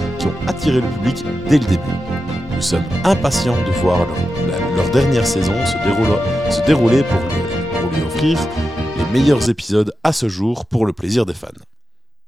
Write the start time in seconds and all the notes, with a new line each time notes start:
Already playing: C4 F4 G#4 C5 F5
0.00 F1
0.18 F1 F2 F3 C4 G4 C5 F5
0.40 F1 F2 C4 F4 C5 F5
0.61 F1 F2 C4 C5 F5
0.81 F1 F2 F3 C4 C5 F5
1.02 F1 F2 C4 F4 C5 F5
1.23 F1 F2 C4 C5 F5
1.45 F1 F2 F3 C4 C5 F5
1.64 F1 F2 C4 C5 F5
1.85 F1 F2 C4 C5 F5
2.07 F1 F2 F3 C4 C5
2.11 F5
2.28 F1 F2 C4 C5 F5
2.49 F1 F2 C4 C5 F5
2.69 F1 F2 F3 C4 C5 F5
2.91 F1 F2 A#3 D4 F4 A#4 C5 D5 F5
3.11 F1 F2 A#3 D5 F5
3.32 F1 F2 D3 A#3 D5 F5
3.52 F1 F2 A#3 D5 F5
3.72 F1 F2 A#3 D5 F5
3.94 F1 F2 D3 A#3 D5 F5
4.14 F1 F2 A#3 A#4 D5 F5
4.35 F1 F2 A#3 D5 F5
4.56 F1 F2 D3 A#3 D5 F5
4.77 F1 F2 A#3 D5 F5
4.98 F1 F2 A#3 D5 F5
5.19 F1 F2 D3 A#3 D5 F5
5.40 F1 F2 A#3 D5 F5
5.59 F1 F2 A#3 D5 F5
5.63 F1
5.81 F1 F2 D3 A#3 D5 F5
6.02 F1 F2 A#3 D5 F5
6.24 F1 F2 A#3 D5 F5
6.45 F1 F2 D3 A#3 D5 F5
6.63 F1 F2 A#3 D5
6.68 F1 C5 F5
6.87 F1 F2 A#3 D5 F5
7.07 F1 F2 D3 A#3 D5 F5
7.29 F1 F2 A#3 A#4 D5 F5
7.50 F1 F2 A#3 D5 F5
7.71 F1 F2 D3 A#3 D5 F5
7.90 D#2 A#3 D#4 G4 A#4 D#5 G5
8.14 D#2 A#3 D#5 G5
8.33 D#2 D#3 A#3 F4 D#5 G5
8.54 D#2 A#3 G4 D#5 G5
8.76 D#2 A#3 D#5 G5
8.97 D#2 D#3 A#3 D#5 G5
9.17 D#2 A#3 G4 D#5 G5
9.40 D#2 A#3 D#5 G5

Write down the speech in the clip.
qui ont attiré le public dès le début. Nous sommes impatients de voir leur, dernière saison se, déroule- se dérouler pour lui, offrir les meilleurs épisodes à ce jour pour le plaisir des fans.